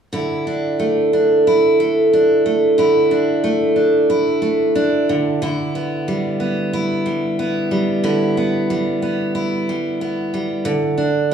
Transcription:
steel-string acoustic guitar
0.13 D3 E4
0.47 D4
0.80 A3
1.13 D4
1.47 E4
1.80 A3
2.13 D4
2.46 A3
2.78 D3 E4
3.11 D4
3.44 A3
3.76 D4
4.10 E4
4.42 A3
4.75 D4
5.09 D3
5.42 D3 E4
5.75 B3
6.08 G3
6.40 B3
6.73 E4
7.06 G3
7.39 B3
7.71 G3
8.04 D3 E4
8.37 B3
8.70 G3
9.02 B3
9.35 E4
9.69 G3
10.01 B3
10.34 G3
10.65 D3
10.98 D4

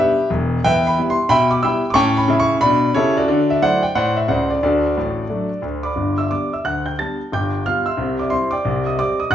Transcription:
grand piano
Already playing: G3 B3 D4 B4 E5
0.00 G4
0.30 E1 E2
0.64 E2 B4 E5 G5
0.87 B5
0.98 G3 B3 E4
1.10 C6
1.29 B2 E5 G5 B5
1.51 D6
1.63 G3 B3 E4 G5 B5 E6
1.90 A2 C#6 D6
1.95 C#4 G5 A5
2.17 B5
2.28 C#3 E4
2.40 C#6
2.61 B2 D4 B5
2.94 C#3 E4 G4 A4 C#5
3.17 F#4 A4 D5
3.28 D3
3.50 E5
3.61 F#3 A3 E4 C5 D5 F#5
3.83 G5
3.95 A2 C5 D5 F#5
4.17 E5
4.28 C#2 C#3 C5 D5 F#5
4.50 D5
4.63 D2 D3 F#4 A4 D5
4.97 A1 A2
5.30 F#3 A3 D4
5.62 D2 D3
5.83 D5 B5 D6
5.96 G1 G2
6.18 E5 E6
6.30 G3 B3 D4 D5 D6
6.53 E5 E6
6.65 D2 D3 F#5 F#6
6.86 G5 G6
6.99 G3 B3 D4 A5 A6
7.32 G1 G2 G5 D6 G6
7.66 G3 B3 F4 F5 F6
7.86 E5 C6 E6
7.97 C2 C3
8.19 D5 D6
8.30 G3 C4 E4 C5 C6
8.51 D5 G5 D6
8.65 C2 C3
8.86 D#5 D#6
8.98 G3 C4 G4 D5 D6
9.20 D#5 D#6
9.30 G1 G2 F#6

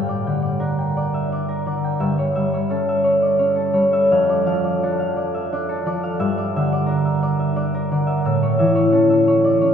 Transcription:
harp
Already playing: G2 D4 G5
0.09 D5
0.27 D3 G5
0.42 D5
0.59 D4 A#4
0.78 G5
0.97 D5
1.14 E5
1.32 D4 D5
1.48 A#4
1.66 D3 D5
1.84 G5
2.00 G2 E5
2.18 C#5
2.35 G3 E5
2.53 C#5
2.70 C#4 A4
2.89 E5
3.04 C#5
3.22 D5
3.39 C#4 C#5
3.56 A4
3.73 G3 C#5
3.93 E5
4.11 F2 F5
4.29 D5
4.46 F3 F5
4.64 D5
4.83 D4 A4
5.00 F5
5.16 D5
5.34 E5
5.52 D4 D5
5.69 A4
5.86 F3 D5
6.03 F5
6.19 G2 E5
6.38 D5
6.56 D3 E5
6.72 D5
6.86 D4 A#4
7.05 E5
7.23 D5
7.40 E5
7.56 D4 D5
7.74 A#4
7.91 D3 D5
8.07 E5
8.25 A2 E5
8.43 C#5
8.59 E3 E5
8.75 C#5
8.92 C#4 A4
9.10 E5
9.27 C#5
9.45 D5
9.61 C#4 C#5

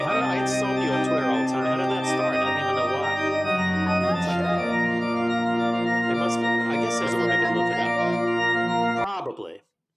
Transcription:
pipe organ
0.07 C1 C2 D#5
0.21 A5
0.35 G4
0.49 D#5
0.63 G4
0.76 A5
0.91 D#4 G4
1.05 D#5
1.19 C1 C2 G4
1.33 A5
1.46 G4
1.61 D#5
1.76 G4
1.88 A5
2.02 D#4 G4
2.17 D#5
2.31 G1 G2 D#5
2.44 A#5
2.59 G4
2.73 D#5
2.88 G4
3.02 A#5
3.16 D#4 G4
3.30 D#5
3.44 F#1 F#2 D#5
3.58 A#5
3.72 D#4
3.87 D#5
4.00 F1 F2 D#5
4.15 A5
4.28 F4
4.43 D#5
4.58 A#1 A#2 D5
4.72 A#5
4.86 F4
5.01 D5
5.16 F4
5.29 A#5
5.45 F4
5.59 D5
5.72 F3 F4
5.86 A#5
6.01 F4
6.14 D5
6.29 F4
6.43 A#5
6.57 F4
6.72 D5
6.85 A#1 A#2 D5
7.00 F4
7.13 F3
7.22 A#3
7.28 A#5
7.41 F3 F4
7.56 A#5
7.62 A#3
7.70 F5
7.84 D5
7.98 F3 F4
8.12 D5
8.26 F4
8.35 A#3 A#5
8.54 F3 F4
8.68 A#5
8.73 A#3
8.82 F5
8.97 D5

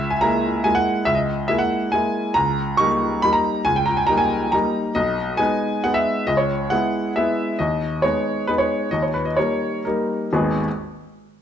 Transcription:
upright piano
Already playing: C#2 E5
0.10 G#5
0.21 G#3 A#3 E4 A#5
0.64 G#3 A#3 E4 G#5
0.75 F#5
1.05 C#2 E5
1.15 D#5
1.48 G#3 A#3 E4 E5
1.58 F#5
1.92 G#3 A#3 E4 G#5
2.34 C#2 A#5
2.77 G3 A#3 D#4 C#6
3.22 G3 A#3 D#4 B5
3.33 A#5
3.65 C#2 G#5
3.76 G5
3.86 A#5
3.97 G#5
4.07 G3 A#3 D#4 A#5
4.18 G#5
4.52 G3 A#3 D#4 A#5
4.95 B1 D#5
5.37 G#3 B3 D#4 G#5
5.84 G#3 B3 D#4 F#5
5.94 E5
6.27 C#2 D#5
6.37 C#5
6.70 G#3 B3 E4 F#5
7.16 G#3 B3 E4 E5
7.59 D#2 D#5
8.02 G#3 B3 D#4 C#5
8.47 G#3 B3 D#4 B4
8.58 C#5
8.91 D#2 D#5
9.02 C#5
9.14 B4
9.25 D#5
9.37 G3 A#3 D#4 C#5
9.85 G3 A#3 D#4 A#4
10.33 G#1 D#2 G#3 B3 D#4 G#4 B4

